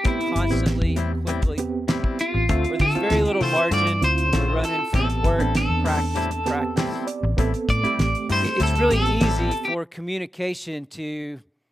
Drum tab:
HH |xxxxx-x-xxx-x-x-|xxxxxxoxxxxxx-x-|xxxxx-o-xxx-x-x-|xxxxxxoxxxxxx-x-|
SD |----o-------o---|----o-----o-o---|----o-----o-o---|----o--o----oo--|
BD |o----o---o---o--|o-o-------------|o-o-------------|o-o-------------|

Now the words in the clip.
constantly, quickly, where there's very little margin when we're running from work to practice to practice. It's really easy for communication to